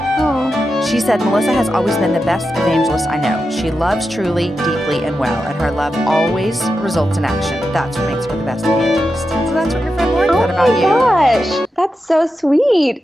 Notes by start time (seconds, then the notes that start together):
Already playing: C#3
0.02 G5
0.18 D2 D3 F#5
0.35 E5
0.51 D3 A3 D4 F#4 D5 F#5
0.69 C#5
0.86 A1 A2 D5
1.02 F#4
1.19 D3 A3 D4 F#4 A4 D5 F#5
1.36 D5
1.53 A1 A2 C#5
1.70 B4
1.87 E3 G3 A3 C#4 E4 A4 C#5 G5
2.04 C#4 E4 B4
2.21 E1 E2 C#5
2.32 E5
2.44 G5
2.54 E3 G3 A3 C#4 E4 C#5 G5 B5
2.71 C#4 E4 A5
2.89 D2 D3 F#5
3.22 D3 A3 D4 F#4 D5 F#5
3.39 D4 F#4
3.57 B1 B2
3.90 A1 A2 A3 D4 F#4 D5 F#5
4.24 G1 G2 D3
4.42 B3
4.57 D3 G3 B3 G4 D5 G5
4.75 G3 B3 G4 D5
4.91 D2 D3 D4 B4
5.09 G3
5.25 D3 G3 B3 G4 D5 G5
5.43 G4
5.59 D2 D3 A3
5.77 D4
5.92 D3 A3 D4 F#4 D5 F#5
6.10 D4 F#4 D5
6.26 A1 B2 D4 A4
6.44 D4
6.60 A2 A3 F#4 D5 F#5
6.77 D4
6.93 G1 G2 G3
7.11 D4
7.28 D2 D3 G3 B3 G4 D5 G5
7.45 B3 D4 G4 D5
7.61 C#2 D3 G3 B4
7.79 D3
7.95 B1 D3 G3 B3 D4 G4 D5 G5
8.12 G3 B3 G4
8.29 A1 A2 A3
8.63 E3 A3 C#4 E4 C#5 A5
8.79 G4 D5
8.96 E1 E2 C#4 C#5
9.14 G4
9.30 E3 A3 C#4 E4 C#5 A5
9.48 E4
9.65 B1 B2 A3 D5
9.72 B3
9.82 B3 F#4
9.98 D3 B3 D4 F#4 B4 D5 F#5
10.15 B3 D4 F#4 D5
10.32 F#2 B3 D5
10.49 B3 F#5
10.66 D3 B3 D4 F#4 D5 F#5 A5
10.83 D4 G5
11.00 D2 D3 A3 F#5
11.16 D4 E5
11.33 D3 A3 D4 F#4 D5 F#5
11.50 D4 F#4 C#5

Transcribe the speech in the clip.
Oh, She said, Melissa has always been the best evangelist I know. She loves truly, deeply, and well, and her love always results in action. That's what makes her the best evangelist. So that's what your friend Lauren oh said about you. Oh my gosh, that's so sweet.